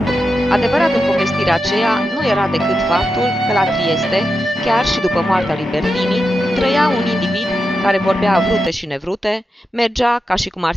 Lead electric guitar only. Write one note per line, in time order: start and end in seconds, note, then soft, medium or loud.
0.07 0.80 B4 loud
0.80 1.12 C#5 medium
1.18 2.65 D5 loud
2.60 2.94 E5 medium
2.95 3.67 F#5 loud
3.68 4.04 E5 loud
4.03 5.44 D5 loud
5.84 6.61 B4 loud
6.61 6.91 A4 loud
6.91 8.41 D5 loud
8.35 8.67 E5 loud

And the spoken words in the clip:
Adevărat în povestirea aceea nu era decât faptul că la Trieste, chiar și după moartea lui Bertini, trăia un individ care vorbea vrute și nevrute, mergea ca și cum ar